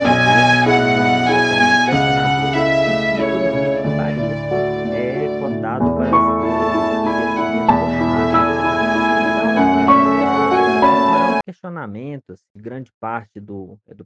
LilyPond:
<<
  \new Staff \with { instrumentName = "Violin section" } { \time 3/4 \key e \mixolydian \tempo 4 = 96 gis''4 fis''4 gis''4 | fis''4 e''4 cis''4 | d''2~ d''8 r8 | r4 a''4 gis''8 fis''8 |
e''4 gis''2 | fis''8 e''8 fis''8 gis''8 a''8 gis''8 | }
  \new Staff \with { instrumentName = "Upright piano" } { \time 3/4 \key e \mixolydian << { r2. | r2. | r2. | r8 cis'''4. b''4 |
a''4 e'''4. r8 | r8 cis'''4. b''4 | } \\ { b,,8 b,8 <e' gis'>8 b8 <e' gis'>8 b,8 | cis,8 cis8 <e' a'>8 a8 <e' a'>8 cis8 | d,8 a,8 <fis' a'>8 a8 <fis' a'>8 a,8 | e,16 a16 e'16 a'16 e'16 a'16 e'16 a16 e'16 a16 e'16 a16 |
e,16 b,16 e'16 a'16 e'16 a'16 e'16 a16 e'16 a16 e'16 a16 | fis,16 a16 cis'16 a'16 cis'16 a'16 fis'16 a16 cis'16 a16 cis'16 a16 | } >> }
>>